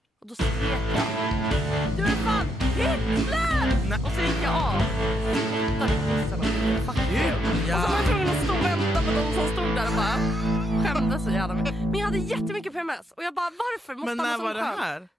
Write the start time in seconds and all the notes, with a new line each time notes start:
0.40 A1 A2 E3 A3, kick, open hi-hat
0.94 A2 A3 E4 A4, snare, open hi-hat
1.31 kick
1.43 snare
1.50 D2 D3 A3 D4, kick, open hi-hat
1.85 A1 A2 E3
2.05 A1 A2 E3 A3, snare, open hi-hat
2.40 muted overdriven electric guitar stroke, muted fingered electric bass stroke, kick
2.60 C2 C3 G3 C4, kick, open hi-hat
2.95 A1 A2 E3 A3
3.16 A1 A2 E3, snare, open hi-hat
3.50 C2 C3 G3 C4, kick
3.70 A1 A2 E3, kick, open hi-hat
4.05 A1 A2 E3 A3
4.25 snare, open hi-hat
4.60 G1 G2 D3 G3, kick
4.79 A1 A2 E3 A3, kick, open hi-hat
5.33 A2 A3 E4 A4, snare, open hi-hat
5.68 kick
5.80 snare
5.87 D2 D3 A3 D4, kick, open hi-hat
6.23 A1 A2 E3
6.42 A1 A2 E3 A3, snare, open hi-hat
6.77 muted overdriven electric guitar stroke, muted fingered electric bass stroke, kick
6.96 C2 C3 G3 C4, kick, snare
7.17 snare
7.30 A1 A2 E3 A3
7.44 snare
7.51 A1 A2 E3, snare
7.87 C2 C3 G3 C4, snare
7.98 snare
8.06 D2 D3 A3 D4, kick
8.25 snare
8.41 A1 A2 E3 A3, snare
8.60 G2 G3 D4 G4, snare
8.79 snare
8.95 A1 A2 E3, kick, crash
8.99 A3